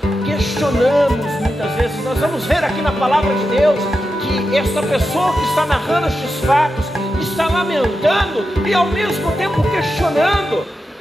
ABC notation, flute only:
X:1
M:12/8
L:1/16
Q:3/8=113
K:G
V:1 name="Flute"
z8 e g b2 b3/2 b/2 a2 g2 g4- g/2 z3/2 | z24 | z8 e g b4- b3/2 c'/2 b2 g4- g/2 z3/2 | z24 |
z8 e g b2 b2 a2 g2 g4- g/2 z3/2 |]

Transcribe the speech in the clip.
questionamos muitas vezes. Nós vamos ver aqui na palavra de Deus que esta pessoa que está narrando estes fatos está lamentando e ao mesmo tempo questionando: